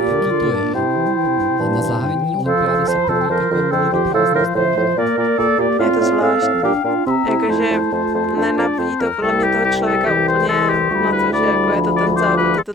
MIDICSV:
0, 0, Header, 1, 6, 480
1, 0, Start_track
1, 0, Key_signature, -1, "major"
1, 0, Tempo, 427655
1, 825, Time_signature, 4, 2, 24, 8
1, 3233, Tempo, 416667
1, 7553, Tempo, 430108
1, 10435, Key_signature, 0, "major"
1, 10913, Tempo, 419287
1, 14343, End_track
2, 0, Start_track
2, 0, Title_t, "Flute"
2, 0, Program_c, 0, 73
2, 0, Note_on_c, 0, 70, 43
2, 835, Note_on_c, 0, 79, 35
2, 851, Note_off_c, 0, 70, 0
2, 1266, Note_off_c, 0, 79, 0
2, 1300, Note_on_c, 0, 79, 34
2, 1800, Note_on_c, 0, 81, 33
2, 1817, Note_off_c, 0, 79, 0
2, 2266, Note_off_c, 0, 81, 0
2, 2273, Note_on_c, 0, 79, 27
2, 2746, Note_off_c, 0, 79, 0
2, 2755, Note_on_c, 0, 77, 38
2, 3223, Note_on_c, 0, 81, 44
2, 3240, Note_off_c, 0, 77, 0
2, 3418, Note_on_c, 0, 83, 41
2, 3430, Note_off_c, 0, 81, 0
2, 3472, Note_on_c, 0, 81, 44
2, 3483, Note_off_c, 0, 83, 0
2, 3614, Note_on_c, 0, 79, 41
2, 3625, Note_off_c, 0, 81, 0
2, 3668, Note_on_c, 0, 81, 44
2, 3679, Note_off_c, 0, 79, 0
2, 3826, Note_off_c, 0, 81, 0
2, 4189, Note_on_c, 0, 79, 41
2, 4679, Note_on_c, 0, 77, 47
2, 4696, Note_off_c, 0, 79, 0
2, 5162, Note_on_c, 0, 76, 44
2, 5179, Note_off_c, 0, 77, 0
2, 5619, Note_off_c, 0, 76, 0
2, 5626, Note_on_c, 0, 74, 45
2, 7090, Note_on_c, 0, 77, 44
2, 7107, Note_off_c, 0, 74, 0
2, 7573, Note_on_c, 0, 79, 43
2, 7589, Note_off_c, 0, 77, 0
2, 8029, Note_off_c, 0, 79, 0
2, 8036, Note_on_c, 0, 84, 40
2, 8083, Note_on_c, 0, 82, 43
2, 8094, Note_off_c, 0, 84, 0
2, 8521, Note_on_c, 0, 81, 34
2, 8537, Note_off_c, 0, 82, 0
2, 10203, Note_off_c, 0, 81, 0
2, 10446, Note_on_c, 0, 79, 37
2, 11840, Note_off_c, 0, 79, 0
2, 11880, Note_on_c, 0, 84, 37
2, 12363, Note_on_c, 0, 85, 35
2, 12380, Note_off_c, 0, 84, 0
2, 12410, Note_on_c, 0, 83, 38
2, 12422, Note_off_c, 0, 85, 0
2, 12843, Note_off_c, 0, 83, 0
2, 12855, Note_on_c, 0, 83, 38
2, 13793, Note_on_c, 0, 86, 39
2, 13810, Note_off_c, 0, 83, 0
2, 14260, Note_off_c, 0, 86, 0
2, 14267, Note_on_c, 0, 84, 39
2, 14343, Note_off_c, 0, 84, 0
2, 14343, End_track
3, 0, Start_track
3, 0, Title_t, "Oboe"
3, 0, Program_c, 1, 68
3, 0, Note_on_c, 1, 74, 42
3, 826, Note_off_c, 1, 74, 0
3, 832, Note_on_c, 1, 72, 31
3, 2487, Note_off_c, 1, 72, 0
3, 2753, Note_on_c, 1, 72, 33
3, 2989, Note_off_c, 1, 72, 0
3, 2998, Note_on_c, 1, 72, 30
3, 3229, Note_off_c, 1, 72, 0
3, 3235, Note_on_c, 1, 72, 34
3, 3471, Note_off_c, 1, 72, 0
3, 3477, Note_on_c, 1, 72, 33
3, 3708, Note_off_c, 1, 72, 0
3, 3715, Note_on_c, 1, 72, 34
3, 3950, Note_off_c, 1, 72, 0
3, 3975, Note_on_c, 1, 72, 29
3, 4196, Note_off_c, 1, 72, 0
3, 4203, Note_on_c, 1, 72, 36
3, 4435, Note_off_c, 1, 72, 0
3, 4450, Note_on_c, 1, 72, 34
3, 4676, Note_off_c, 1, 72, 0
3, 4683, Note_on_c, 1, 72, 38
3, 4906, Note_off_c, 1, 72, 0
3, 4913, Note_on_c, 1, 72, 35
3, 5149, Note_off_c, 1, 72, 0
3, 5159, Note_on_c, 1, 72, 41
3, 5390, Note_off_c, 1, 72, 0
3, 5399, Note_on_c, 1, 72, 37
3, 5631, Note_off_c, 1, 72, 0
3, 5655, Note_on_c, 1, 74, 41
3, 5879, Note_off_c, 1, 74, 0
3, 5888, Note_on_c, 1, 74, 34
3, 6115, Note_off_c, 1, 74, 0
3, 6127, Note_on_c, 1, 74, 40
3, 6354, Note_off_c, 1, 74, 0
3, 6365, Note_on_c, 1, 74, 38
3, 6582, Note_off_c, 1, 74, 0
3, 6589, Note_on_c, 1, 77, 40
3, 6824, Note_off_c, 1, 77, 0
3, 6831, Note_on_c, 1, 77, 37
3, 7065, Note_off_c, 1, 77, 0
3, 7078, Note_on_c, 1, 77, 37
3, 7305, Note_off_c, 1, 77, 0
3, 7312, Note_on_c, 1, 77, 37
3, 7548, Note_off_c, 1, 77, 0
3, 7554, Note_on_c, 1, 77, 38
3, 7785, Note_off_c, 1, 77, 0
3, 7797, Note_on_c, 1, 77, 31
3, 8026, Note_off_c, 1, 77, 0
3, 8038, Note_on_c, 1, 76, 33
3, 8266, Note_off_c, 1, 76, 0
3, 8282, Note_on_c, 1, 76, 28
3, 8510, Note_off_c, 1, 76, 0
3, 8516, Note_on_c, 1, 72, 31
3, 8749, Note_off_c, 1, 72, 0
3, 8760, Note_on_c, 1, 72, 28
3, 8994, Note_off_c, 1, 72, 0
3, 9006, Note_on_c, 1, 72, 29
3, 9237, Note_off_c, 1, 72, 0
3, 9252, Note_on_c, 1, 72, 29
3, 9472, Note_off_c, 1, 72, 0
3, 9478, Note_on_c, 1, 72, 31
3, 9713, Note_off_c, 1, 72, 0
3, 9718, Note_on_c, 1, 74, 38
3, 9962, Note_on_c, 1, 72, 38
3, 9979, Note_off_c, 1, 74, 0
3, 10196, Note_on_c, 1, 70, 38
3, 10212, Note_off_c, 1, 72, 0
3, 10435, Note_off_c, 1, 70, 0
3, 10440, Note_on_c, 1, 69, 51
3, 10681, Note_on_c, 1, 67, 49
3, 10698, Note_off_c, 1, 69, 0
3, 10912, Note_off_c, 1, 67, 0
3, 10919, Note_on_c, 1, 67, 50
3, 11026, Note_off_c, 1, 67, 0
3, 11167, Note_on_c, 1, 69, 50
3, 11387, Note_off_c, 1, 69, 0
3, 11394, Note_on_c, 1, 67, 51
3, 11632, Note_off_c, 1, 67, 0
3, 11642, Note_on_c, 1, 72, 53
3, 11873, Note_off_c, 1, 72, 0
3, 11880, Note_on_c, 1, 69, 55
3, 12118, Note_on_c, 1, 67, 43
3, 12135, Note_off_c, 1, 69, 0
3, 12600, Note_off_c, 1, 67, 0
3, 12605, Note_on_c, 1, 71, 52
3, 12839, Note_off_c, 1, 71, 0
3, 12845, Note_on_c, 1, 74, 54
3, 13311, Note_off_c, 1, 74, 0
3, 13570, Note_on_c, 1, 74, 54
3, 13674, Note_off_c, 1, 74, 0
3, 13802, Note_on_c, 1, 72, 58
3, 14032, Note_off_c, 1, 72, 0
3, 14037, Note_on_c, 1, 71, 58
3, 14276, Note_on_c, 1, 69, 57
3, 14293, Note_off_c, 1, 71, 0
3, 14343, Note_off_c, 1, 69, 0
3, 14343, End_track
4, 0, Start_track
4, 0, Title_t, "Clarinet"
4, 0, Program_c, 2, 71
4, 0, Note_on_c, 2, 67, 59
4, 346, Note_on_c, 2, 65, 55
4, 363, Note_off_c, 2, 67, 0
4, 579, Note_off_c, 2, 65, 0
4, 586, Note_on_c, 2, 62, 41
4, 821, Note_off_c, 2, 62, 0
4, 832, Note_on_c, 2, 64, 48
4, 2487, Note_off_c, 2, 64, 0
4, 2749, Note_on_c, 2, 69, 54
4, 3232, Note_on_c, 2, 72, 50
4, 3249, Note_off_c, 2, 69, 0
4, 3474, Note_on_c, 2, 69, 49
4, 3492, Note_off_c, 2, 72, 0
4, 3710, Note_off_c, 2, 69, 0
4, 3717, Note_on_c, 2, 70, 51
4, 4194, Note_on_c, 2, 69, 56
4, 4211, Note_off_c, 2, 70, 0
4, 4429, Note_off_c, 2, 69, 0
4, 4436, Note_on_c, 2, 67, 52
4, 4671, Note_off_c, 2, 67, 0
4, 4684, Note_on_c, 2, 69, 62
4, 4915, Note_off_c, 2, 69, 0
4, 4928, Note_on_c, 2, 70, 56
4, 5033, Note_off_c, 2, 70, 0
4, 5157, Note_on_c, 2, 72, 62
4, 5649, Note_on_c, 2, 70, 61
4, 5666, Note_off_c, 2, 72, 0
4, 6120, Note_on_c, 2, 69, 68
4, 6137, Note_off_c, 2, 70, 0
4, 6361, Note_on_c, 2, 67, 59
4, 6378, Note_off_c, 2, 69, 0
4, 6594, Note_off_c, 2, 67, 0
4, 6600, Note_on_c, 2, 65, 67
4, 7094, Note_on_c, 2, 69, 56
4, 7111, Note_off_c, 2, 65, 0
4, 7559, Note_off_c, 2, 69, 0
4, 7565, Note_on_c, 2, 67, 54
4, 7669, Note_off_c, 2, 67, 0
4, 7796, Note_on_c, 2, 65, 45
4, 8039, Note_on_c, 2, 60, 48
4, 8056, Note_off_c, 2, 65, 0
4, 8279, Note_on_c, 2, 64, 46
4, 8295, Note_off_c, 2, 60, 0
4, 8513, Note_off_c, 2, 64, 0
4, 8518, Note_on_c, 2, 64, 51
4, 9002, Note_on_c, 2, 65, 38
4, 9018, Note_off_c, 2, 64, 0
4, 10200, Note_off_c, 2, 65, 0
4, 10439, Note_on_c, 2, 64, 37
4, 10880, Note_off_c, 2, 64, 0
4, 10921, Note_on_c, 2, 64, 34
4, 11399, Note_on_c, 2, 67, 32
4, 11416, Note_off_c, 2, 64, 0
4, 11879, Note_off_c, 2, 67, 0
4, 11885, Note_on_c, 2, 67, 40
4, 12376, Note_on_c, 2, 65, 43
4, 12393, Note_off_c, 2, 67, 0
4, 12609, Note_on_c, 2, 64, 38
4, 12627, Note_off_c, 2, 65, 0
4, 13320, Note_on_c, 2, 62, 38
4, 13337, Note_off_c, 2, 64, 0
4, 13794, Note_on_c, 2, 65, 42
4, 13811, Note_off_c, 2, 62, 0
4, 14268, Note_off_c, 2, 65, 0
4, 14275, Note_on_c, 2, 67, 46
4, 14343, Note_off_c, 2, 67, 0
4, 14343, End_track
5, 0, Start_track
5, 0, Title_t, "French horn"
5, 0, Program_c, 3, 60
5, 5, Note_on_c, 3, 46, 35
5, 124, Note_on_c, 3, 50, 36
5, 141, Note_off_c, 3, 46, 0
5, 235, Note_on_c, 3, 55, 33
5, 252, Note_off_c, 3, 50, 0
5, 360, Note_on_c, 3, 50, 35
5, 377, Note_off_c, 3, 55, 0
5, 473, Note_on_c, 3, 46, 34
5, 490, Note_off_c, 3, 50, 0
5, 591, Note_on_c, 3, 43, 32
5, 608, Note_off_c, 3, 46, 0
5, 712, Note_on_c, 3, 46, 28
5, 729, Note_off_c, 3, 43, 0
5, 826, Note_off_c, 3, 46, 0
5, 832, Note_on_c, 3, 43, 29
5, 963, Note_on_c, 3, 48, 27
5, 980, Note_off_c, 3, 43, 0
5, 1082, Note_on_c, 3, 52, 27
5, 1099, Note_off_c, 3, 48, 0
5, 1199, Note_on_c, 3, 55, 25
5, 1216, Note_off_c, 3, 52, 0
5, 1326, Note_on_c, 3, 52, 28
5, 1343, Note_off_c, 3, 55, 0
5, 1429, Note_on_c, 3, 48, 26
5, 1446, Note_off_c, 3, 52, 0
5, 1557, Note_on_c, 3, 43, 27
5, 1574, Note_off_c, 3, 48, 0
5, 1674, Note_on_c, 3, 48, 26
5, 1691, Note_off_c, 3, 43, 0
5, 1782, Note_off_c, 3, 48, 0
5, 1789, Note_on_c, 3, 52, 27
5, 1914, Note_on_c, 3, 55, 25
5, 1931, Note_off_c, 3, 52, 0
5, 2036, Note_on_c, 3, 52, 24
5, 2053, Note_off_c, 3, 55, 0
5, 2144, Note_on_c, 3, 48, 24
5, 2161, Note_off_c, 3, 52, 0
5, 2269, Note_on_c, 3, 43, 26
5, 2286, Note_off_c, 3, 48, 0
5, 2405, Note_on_c, 3, 48, 27
5, 2422, Note_off_c, 3, 43, 0
5, 2517, Note_on_c, 3, 52, 27
5, 2534, Note_off_c, 3, 48, 0
5, 2633, Note_on_c, 3, 55, 24
5, 2649, Note_off_c, 3, 52, 0
5, 2747, Note_off_c, 3, 55, 0
5, 2754, Note_on_c, 3, 53, 33
5, 2989, Note_off_c, 3, 53, 0
5, 3004, Note_on_c, 3, 53, 30
5, 3232, Note_off_c, 3, 53, 0
5, 3237, Note_on_c, 3, 53, 30
5, 3465, Note_off_c, 3, 53, 0
5, 3472, Note_on_c, 3, 53, 29
5, 3709, Note_off_c, 3, 53, 0
5, 3717, Note_on_c, 3, 53, 33
5, 3946, Note_off_c, 3, 53, 0
5, 3952, Note_on_c, 3, 53, 31
5, 4185, Note_off_c, 3, 53, 0
5, 4192, Note_on_c, 3, 53, 33
5, 4425, Note_off_c, 3, 53, 0
5, 4432, Note_on_c, 3, 53, 34
5, 4669, Note_off_c, 3, 53, 0
5, 4677, Note_on_c, 3, 53, 39
5, 4912, Note_off_c, 3, 53, 0
5, 4930, Note_on_c, 3, 53, 37
5, 5157, Note_off_c, 3, 53, 0
5, 5162, Note_on_c, 3, 53, 38
5, 5392, Note_off_c, 3, 53, 0
5, 5404, Note_on_c, 3, 53, 38
5, 5633, Note_off_c, 3, 53, 0
5, 5644, Note_on_c, 3, 58, 38
5, 5870, Note_off_c, 3, 58, 0
5, 5877, Note_on_c, 3, 58, 38
5, 6110, Note_off_c, 3, 58, 0
5, 6119, Note_on_c, 3, 58, 40
5, 6349, Note_off_c, 3, 58, 0
5, 6354, Note_on_c, 3, 58, 38
5, 6587, Note_off_c, 3, 58, 0
5, 6591, Note_on_c, 3, 60, 43
5, 6825, Note_off_c, 3, 60, 0
5, 6842, Note_on_c, 3, 60, 38
5, 7070, Note_off_c, 3, 60, 0
5, 7084, Note_on_c, 3, 60, 35
5, 7312, Note_off_c, 3, 60, 0
5, 7326, Note_on_c, 3, 60, 35
5, 7550, Note_off_c, 3, 60, 0
5, 7557, Note_on_c, 3, 62, 38
5, 7787, Note_off_c, 3, 62, 0
5, 7794, Note_on_c, 3, 62, 30
5, 8024, Note_off_c, 3, 62, 0
5, 8036, Note_on_c, 3, 60, 33
5, 8255, Note_off_c, 3, 60, 0
5, 8261, Note_on_c, 3, 60, 30
5, 8496, Note_off_c, 3, 60, 0
5, 8503, Note_on_c, 3, 57, 32
5, 8743, Note_off_c, 3, 57, 0
5, 8754, Note_on_c, 3, 57, 27
5, 8987, Note_off_c, 3, 57, 0
5, 8994, Note_on_c, 3, 57, 35
5, 9472, Note_on_c, 3, 62, 42
5, 9489, Note_off_c, 3, 57, 0
5, 9962, Note_on_c, 3, 60, 32
5, 9978, Note_off_c, 3, 62, 0
5, 10289, Note_off_c, 3, 60, 0
5, 10426, Note_on_c, 3, 55, 37
5, 11345, Note_off_c, 3, 55, 0
5, 11397, Note_on_c, 3, 52, 38
5, 11871, Note_off_c, 3, 52, 0
5, 11879, Note_on_c, 3, 52, 37
5, 12351, Note_off_c, 3, 52, 0
5, 12368, Note_on_c, 3, 55, 36
5, 12836, Note_on_c, 3, 57, 37
5, 12853, Note_off_c, 3, 55, 0
5, 13080, Note_on_c, 3, 55, 40
5, 13097, Note_off_c, 3, 57, 0
5, 13303, Note_off_c, 3, 55, 0
5, 13310, Note_on_c, 3, 53, 41
5, 14267, Note_on_c, 3, 52, 41
5, 14284, Note_off_c, 3, 53, 0
5, 14343, Note_off_c, 3, 52, 0
5, 14343, End_track
6, 0, Start_track
6, 0, Title_t, "Bassoon"
6, 0, Program_c, 4, 70
6, 0, Note_on_c, 4, 46, 47
6, 269, Note_off_c, 4, 46, 0
6, 827, Note_on_c, 4, 48, 36
6, 1229, Note_off_c, 4, 48, 0
6, 1788, Note_on_c, 4, 43, 32
6, 2194, Note_off_c, 4, 43, 0
6, 2755, Note_on_c, 4, 41, 36
6, 2863, Note_off_c, 4, 41, 0
6, 2987, Note_on_c, 4, 41, 31
6, 3096, Note_off_c, 4, 41, 0
6, 3230, Note_on_c, 4, 41, 33
6, 3340, Note_off_c, 4, 41, 0
6, 3474, Note_on_c, 4, 41, 34
6, 3582, Note_off_c, 4, 41, 0
6, 3710, Note_on_c, 4, 41, 39
6, 3819, Note_off_c, 4, 41, 0
6, 3959, Note_on_c, 4, 41, 35
6, 4066, Note_off_c, 4, 41, 0
6, 4205, Note_on_c, 4, 41, 39
6, 4311, Note_off_c, 4, 41, 0
6, 4435, Note_on_c, 4, 41, 36
6, 4543, Note_off_c, 4, 41, 0
6, 4682, Note_on_c, 4, 45, 43
6, 4788, Note_off_c, 4, 45, 0
6, 4924, Note_on_c, 4, 45, 34
6, 5030, Note_off_c, 4, 45, 0
6, 5158, Note_on_c, 4, 45, 43
6, 5265, Note_off_c, 4, 45, 0
6, 5414, Note_on_c, 4, 45, 39
6, 5516, Note_off_c, 4, 45, 0
6, 5645, Note_on_c, 4, 46, 44
6, 5750, Note_off_c, 4, 46, 0
6, 5879, Note_on_c, 4, 46, 43
6, 5985, Note_off_c, 4, 46, 0
6, 6117, Note_on_c, 4, 46, 45
6, 6224, Note_off_c, 4, 46, 0
6, 6347, Note_on_c, 4, 46, 42
6, 6456, Note_off_c, 4, 46, 0
6, 6588, Note_on_c, 4, 45, 47
6, 6696, Note_off_c, 4, 45, 0
6, 6829, Note_on_c, 4, 45, 40
6, 6937, Note_off_c, 4, 45, 0
6, 7068, Note_on_c, 4, 45, 41
6, 7176, Note_off_c, 4, 45, 0
6, 7310, Note_on_c, 4, 45, 37
6, 7419, Note_off_c, 4, 45, 0
6, 7557, Note_on_c, 4, 46, 41
6, 7663, Note_off_c, 4, 46, 0
6, 7791, Note_on_c, 4, 46, 36
6, 7897, Note_off_c, 4, 46, 0
6, 8041, Note_on_c, 4, 48, 38
6, 8145, Note_off_c, 4, 48, 0
6, 8272, Note_on_c, 4, 48, 32
6, 8379, Note_off_c, 4, 48, 0
6, 8507, Note_on_c, 4, 41, 34
6, 8616, Note_off_c, 4, 41, 0
6, 8752, Note_on_c, 4, 41, 30
6, 8861, Note_off_c, 4, 41, 0
6, 8997, Note_on_c, 4, 41, 29
6, 9105, Note_off_c, 4, 41, 0
6, 9244, Note_on_c, 4, 41, 29
6, 9351, Note_off_c, 4, 41, 0
6, 9486, Note_on_c, 4, 41, 31
6, 9592, Note_off_c, 4, 41, 0
6, 9727, Note_on_c, 4, 41, 30
6, 9832, Note_off_c, 4, 41, 0
6, 9958, Note_on_c, 4, 41, 29
6, 10065, Note_off_c, 4, 41, 0
6, 10205, Note_on_c, 4, 41, 27
6, 10311, Note_off_c, 4, 41, 0
6, 10439, Note_on_c, 4, 36, 39
6, 12317, Note_off_c, 4, 36, 0
6, 12363, Note_on_c, 4, 38, 43
6, 14269, Note_on_c, 4, 40, 48
6, 14286, Note_off_c, 4, 38, 0
6, 14343, Note_off_c, 4, 40, 0
6, 14343, End_track
0, 0, End_of_file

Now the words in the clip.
jaký to je na zahájení olympiády se projít jako lidu prázdným stadionem. Je to zvláštní. Jakože nenabudí to podle mě toho člověka úplně na to, že jako je to ten závod, je to